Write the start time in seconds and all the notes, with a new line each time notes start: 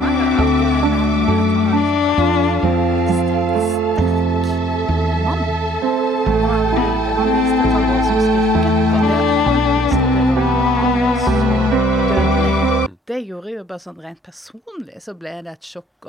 Already playing: D2 C4 D4 F#4 A4 E5 D6
0.38 D2 A4
0.83 A3 D4
1.27 F#2 A4
1.73 D4
2.17 F2 F4 A4 F5 A5
2.63 F2 F3 C4
3.09 F3
3.55 A3
3.98 F2 C3 E5
4.89 E2
5.82 C4
6.25 A1 A3 G5
6.72 B3 E4
7.17 A3
7.22 C4
7.64 A1 E4
8.09 A3
8.55 E2 E4
9.00 A3 D4
9.46 B1
9.91 C2 C3 C4 B4 E5
10.37 B3 G4
10.82 B3
11.27 C2 A3 G4
11.72 G3 C4 D6
12.17 D2 G4
12.61 C4